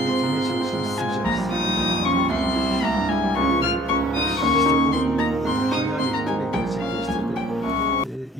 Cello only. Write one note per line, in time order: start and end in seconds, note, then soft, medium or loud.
0.00 0.96 C4 medium
0.99 1.27 G#3 medium
1.25 1.53 A#3 medium
1.52 2.04 D#4 medium
2.04 2.30 C#4 medium
2.31 2.85 C4 medium
2.83 3.11 A#3 medium
3.10 3.36 G#3 medium
3.37 3.62 C#4 medium
3.63 3.71 F4 medium
3.88 4.17 C#4 medium
4.16 4.43 D#4 medium
4.42 4.93 C#4 medium
4.93 5.21 C4 medium
5.19 5.45 A#3 medium
5.45 5.74 C4 medium
5.73 6.00 D#4 medium
6.00 6.05 C4 medium
6.13 6.28 A#3 medium
6.27 6.53 G#3 medium
6.53 6.82 G3 medium
6.81 7.08 F3 medium
7.09 7.17 G#3 medium
7.38 7.65 G3 soft
7.65 8.04 C#4 medium